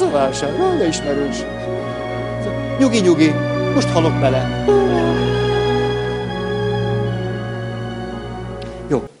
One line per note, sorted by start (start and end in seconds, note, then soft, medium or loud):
0.00 0.12 B2 medium
0.00 0.27 F#3 soft
0.00 0.12 B3 medium
0.00 0.12 D#4 soft
0.00 0.84 F#4 medium
0.00 0.12 B4 medium
0.00 0.12 D#5 medium
0.00 1.41 F#5 medium
0.08 3.11 A#1 medium
0.08 3.11 A#2 medium
0.08 3.18 A#2 medium
0.08 0.26 A#3 medium
0.08 0.26 F#4 medium
0.08 0.84 G#4 medium
0.08 0.48 C#5 medium
0.08 0.83 G#5 medium
0.08 0.84 G#6 loud
0.27 2.94 F#3 medium
0.27 0.47 C#4 medium
0.27 0.47 G#4 medium
0.47 2.75 G#3 medium
0.47 0.66 A#3 medium
0.47 0.66 F#4 medium
0.47 3.14 D#5 medium
0.66 0.85 C#4 medium
0.66 2.56 C#4 medium
0.66 0.86 G#4 medium
0.84 1.03 A#3 medium
0.84 1.04 F#4 medium
0.84 2.37 F#4 medium
0.84 1.03 F#4 medium
0.84 1.04 F#5 medium
0.84 1.05 F#6 loud
1.04 1.24 C#4 medium
1.04 1.24 F4 medium
1.04 2.18 G#4 medium
1.04 1.24 G#4 medium
1.04 1.24 F5 medium
1.04 1.24 F6 loud
1.23 1.43 A#3 medium
1.23 1.43 C#4 medium
1.23 1.43 F#4 medium
1.23 1.61 C#5 medium
1.23 1.43 C#5 medium
1.23 1.43 C#6 medium
1.41 1.62 C#4 medium
1.41 1.62 D#4 medium
1.41 1.62 G#4 medium
1.41 1.63 D#5 medium
1.41 1.80 F#5 medium
1.41 1.62 D#6 medium
1.61 1.80 A#3 medium
1.61 2.21 C#4 medium
1.61 1.79 F#4 medium
1.61 1.99 C#5 medium
1.61 2.37 C#5 medium
1.61 2.37 C#6 loud
1.81 2.01 C#4 medium
1.81 2.01 G#4 medium
1.81 5.71 F#5 medium
2.00 2.19 A#3 medium
2.00 2.19 F#4 medium
2.00 3.18 C#5 medium
2.19 2.38 C#4 medium
2.19 2.38 G#4 medium
2.19 3.18 G#4 medium
2.38 2.56 A#3 medium
2.38 3.14 C#4 medium
2.38 3.72 F#4 medium
2.38 2.56 F#4 medium
2.38 3.14 C#5 medium
2.38 3.14 C#6 loud
2.57 2.76 C#4 medium
2.57 3.18 C#4 medium
2.57 2.76 G#4 medium
2.76 3.18 G#3 medium
2.76 2.96 A#3 medium
2.76 2.96 F#4 medium
2.95 3.33 F#3 medium
2.95 3.15 C#4 medium
2.95 3.15 G#4 medium
3.13 6.24 B1 medium
3.13 6.31 B2 medium
3.13 6.24 B2 medium
3.13 4.30 D4 loud
3.13 3.32 D4 medium
3.13 3.33 F#4 medium
3.13 4.30 D5 loud
3.13 3.93 D5 loud
3.13 4.31 D6 loud
3.33 5.86 F#3 medium
3.33 3.54 B3 medium
3.33 3.52 D4 medium
3.53 3.91 B3 medium
3.53 3.71 D4 medium
3.53 3.73 F#4 medium
3.72 3.92 B3 medium
3.72 3.90 D4 medium
3.72 5.46 F#4 medium
3.91 5.66 B3 medium
3.91 4.09 D4 medium
3.91 4.10 F#4 medium
3.91 4.32 F#5 medium
4.11 4.30 B3 medium
4.11 4.28 D4 medium
4.29 4.47 D4 medium
4.29 4.68 F#4 medium
4.29 4.49 F#4 medium
4.29 4.71 D5 medium
4.29 4.69 F#5 loud
4.29 4.70 F#6 loud
4.49 4.68 B3 medium
4.49 4.66 D4 medium
4.49 4.87 B4 medium
4.68 4.86 D4 medium
4.68 4.86 F#4 medium
4.68 6.26 G#4 loud
4.68 5.20 C#5 medium
4.68 6.26 G#5 loud
4.68 6.26 G#6 loud
4.87 5.07 B3 medium
4.87 5.05 D4 medium
4.87 5.26 B4 medium
5.06 5.25 D4 medium
5.06 5.27 F#4 medium
5.26 5.47 B3 medium
5.26 5.45 D4 medium
5.26 6.31 B4 medium
5.47 5.65 D4 medium
5.47 5.66 F#4 medium
5.47 7.09 F#4 medium
5.47 6.25 B4 medium
5.66 5.87 B3 medium
5.66 6.06 B3 medium
5.66 5.86 D4 medium
5.87 6.47 F#3 medium
5.87 6.06 D4 medium
5.87 6.08 F#4 medium
6.07 6.28 B3 medium
6.07 6.31 B3 medium
6.07 6.28 D4 medium
6.27 9.07 A#1 medium
6.27 9.07 A#2 medium
6.27 6.47 F#3 medium
6.27 6.47 F#4 medium
6.27 7.08 G#4 medium
6.27 9.07 C#5 medium
6.27 7.08 G#5 loud
6.27 7.08 G#6 loud
6.48 9.07 F#3 medium
6.48 6.69 G#3 medium
6.48 6.69 G#4 medium
6.69 6.90 F#3 medium
6.69 9.07 G#3 medium
6.69 6.90 F#4 medium
6.89 7.10 G#3 medium
6.89 8.92 C#4 medium
6.89 7.10 G#4 medium
7.10 7.29 F#3 medium
7.10 8.72 F#4 medium
7.10 7.29 F#4 medium
7.10 9.07 F#4 medium
7.10 9.07 F#5 medium
7.10 9.07 F#6 medium
7.30 7.50 G#3 medium
7.30 7.50 G#4 medium
7.30 8.51 G#4 medium
7.50 7.70 F#3 medium
7.50 7.70 F#4 medium
7.50 7.90 C#5 medium
7.71 7.91 G#3 soft
7.71 7.91 G#4 soft
7.71 9.07 G#5 medium
7.91 8.10 F#3 medium
7.91 8.10 F#4 medium
7.91 8.31 C#5 medium
8.11 8.32 G#3 medium
8.11 8.32 G#4 medium
8.11 9.07 A#5 medium
8.32 8.53 F#3 medium
8.32 8.53 F#4 medium
8.32 9.07 C#5 medium
8.51 8.73 G#3 soft
8.51 8.73 G#4 soft
8.51 9.07 G#4 medium
8.73 8.93 F#3 soft
8.73 8.93 F#4 soft
8.73 9.07 F#4 medium
8.93 9.07 G#3 soft
8.93 9.07 C#4 soft
8.93 9.07 G#4 soft